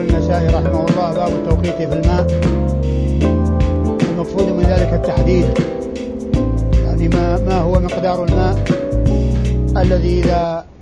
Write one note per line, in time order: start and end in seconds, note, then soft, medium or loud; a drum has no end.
0.00 0.11 A3 medium
0.00 0.11 C4 medium
0.00 0.11 D#4 medium
0.00 0.12 F#4 medium
0.00 0.11 B4 medium
0.08 0.74 E2 medium
0.08 2.01 B2 medium
0.08 2.41 D3 medium
0.08 3.18 F3 medium
0.08 1.20 G#3 medium
0.08 2.41 G#3 medium
0.08 2.01 G#3 medium
0.08 1.20 D4 medium
0.08 2.01 E4 medium
0.08 1.21 E4 medium
0.08 1.21 F4 medium
0.08 kick loud
0.08 closed hi-hat medium
0.08 shaker medium
0.12 1.22 B4 loud
0.12 0.65 D5 medium
0.34 shaker soft
0.49 kick medium
0.49 snare soft
0.49 closed hi-hat medium
0.65 1.17 C#5 medium
0.74 shaker soft
0.88 finger snap medium
0.88 snare loud
0.88 closed hi-hat medium
0.88 shaker medium
1.12 1.68 D5 medium
1.12 shaker soft
1.26 2.41 G#3 medium
1.26 2.44 D4 medium
1.26 2.44 E4 medium
1.26 2.45 F4 medium
1.26 1.36 A4 medium
1.26 muted fretless electric bass stroke soft
1.26 snare soft
1.26 closed hi-hat medium
1.26 shaker soft
1.36 2.48 B4 medium
1.50 1.63 F2 medium
1.50 kick medium
1.50 shaker soft
1.64 1.94 E5 medium
1.64 closed hi-hat medium
1.64 shaker medium
1.91 2.19 D5 medium
1.91 muted fretless electric bass stroke soft
1.91 shaker soft
2.03 2.46 E2 loud
2.03 kick medium
2.03 closed hi-hat medium
2.18 4.09 C5 medium
2.28 snare soft
2.28 closed hi-hat soft
2.28 shaker soft
2.42 3.22 C#2 loud
2.42 2.82 C3 medium
2.42 3.21 D#3 medium
2.42 3.17 G#3 medium
2.42 2.82 A#3 medium
2.42 3.21 A#3 medium
2.42 3.21 C4 medium
2.42 3.18 C4 medium
2.42 3.18 D#4 medium
2.42 2.82 F4 medium
2.42 3.19 F4 medium
2.42 finger snap medium
2.42 snare loud
2.42 closed hi-hat medium
2.42 shaker medium
2.47 3.19 A#4 medium
2.68 shaker soft
2.83 open hi-hat soft
3.08 shaker soft
3.21 3.86 E2 loud
3.21 4.76 B2 medium
3.21 4.76 D3 medium
3.21 4.36 E3 medium
3.21 3.79 A3 loud
3.21 6.30 A3 medium
3.21 4.36 D4 medium
3.21 3.80 D4 loud
3.21 4.75 E4 medium
3.21 3.80 E4 loud
3.21 4.36 G4 medium
3.21 3.81 G4 loud
3.21 3.81 C5 loud
3.21 closed hi-hat medium
3.21 shaker medium
3.45 shaker soft
3.60 kick medium
3.60 snare soft
3.60 closed hi-hat medium
3.84 4.35 A3 medium
3.84 4.35 D4 medium
3.84 4.36 E4 medium
3.84 4.36 G4 medium
3.84 shaker soft
3.88 4.37 A4 medium
4.00 finger snap medium
4.00 snare loud
4.00 closed hi-hat medium
4.00 shaker medium
4.24 shaker soft
4.37 4.77 A3 medium
4.37 4.77 D4 medium
4.37 4.77 E4 medium
4.37 4.78 G4 medium
4.37 4.79 B4 medium
4.37 4.61 D5 medium
4.37 muted fretless electric bass stroke soft
4.37 closed hi-hat medium
4.37 shaker soft
4.63 4.75 F2 medium
4.63 4.78 F5 loud
4.63 kick medium
4.63 closed hi-hat soft
4.63 shaker soft
4.76 4.97 A1 loud
4.76 5.92 E3 medium
4.76 6.31 C4 medium
4.76 5.92 C4 medium
4.76 6.31 G4 medium
4.76 5.92 G4 medium
4.76 5.01 E5 loud
4.76 kick medium
4.76 closed hi-hat medium
4.76 shaker medium
5.03 5.43 C5 loud
5.03 muted fretless electric bass stroke soft
5.03 shaker soft
5.16 5.49 B1 loud
5.16 6.27 A3 medium
5.16 5.25 B3 medium
5.16 6.28 E4 medium
5.16 6.28 G4 medium
5.16 kick medium
5.16 closed hi-hat medium
5.20 6.31 C4 medium
5.20 6.29 B4 medium
5.42 5.57 A#4 medium
5.42 snare soft
5.42 closed hi-hat soft
5.42 shaker soft
5.56 6.30 B4 medium
5.56 finger snap medium
5.56 snare loud
5.56 closed hi-hat medium
5.56 shaker medium
5.81 shaker soft
5.96 closed hi-hat medium
6.20 shaker soft
6.32 7.51 A1 loud
6.32 9.03 C3 medium
6.32 9.03 G3 medium
6.32 9.03 A3 medium
6.32 6.41 B3 medium
6.32 7.81 D4 medium
6.32 9.03 D4 medium
6.32 7.81 E4 medium
6.32 7.82 G4 medium
6.32 kick loud
6.32 closed hi-hat medium
6.32 shaker medium
6.37 7.84 C4 medium
6.37 7.83 C5 medium
6.58 shaker soft
6.73 kick medium
6.73 snare soft
6.73 closed hi-hat medium
6.98 shaker soft
7.12 7.93 C5 medium
7.12 finger snap medium
7.12 snare loud
7.12 closed hi-hat medium
7.12 shaker medium
7.36 shaker soft
7.50 7.83 G1 medium
7.50 snare soft
7.50 closed hi-hat medium
7.50 shaker soft
7.74 kick medium
7.74 shaker soft
7.89 8.30 E5 loud
7.89 closed hi-hat medium
7.89 shaker medium
8.14 shaker soft
8.27 8.61 G1 loud
8.27 9.06 C3 medium
8.27 9.06 D4 medium
8.27 9.07 E4 medium
8.27 9.07 G4 medium
8.27 kick medium
8.27 closed hi-hat medium
8.32 9.08 B4 medium
8.32 8.49 D5 medium
8.52 snare soft
8.52 shaker soft
8.66 finger snap medium
8.66 snare loud
8.66 closed hi-hat medium
8.66 shaker medium
8.71 9.28 C#5 medium
8.91 9.04 A1 medium
8.91 shaker soft
9.05 10.35 B1 medium
9.05 10.44 C#3 medium
9.05 10.44 F#3 medium
9.05 10.44 A3 medium
9.05 10.44 C#4 medium
9.05 10.44 D#4 medium
9.05 kick medium
9.05 open hi-hat soft
9.05 shaker soft
9.09 9.15 D4 medium
9.09 10.44 F#4 medium
9.09 10.44 G#4 medium
9.15 10.44 D#4 medium
9.31 snare soft
9.31 shaker soft
9.45 closed hi-hat medium
9.45 shaker medium
9.68 shaker soft
9.84 kick medium
9.84 snare soft
9.84 closed hi-hat medium
10.09 shaker soft
10.23 10.44 B4 medium
10.23 finger snap medium
10.23 snare loud
10.23 closed hi-hat medium
10.23 shaker medium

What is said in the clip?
النسائي رحمه الله باب التوقيت في الماء. المقصود من ذلك التحديد. يعني ما, ما هو مقدار الماء؟ الذي إذا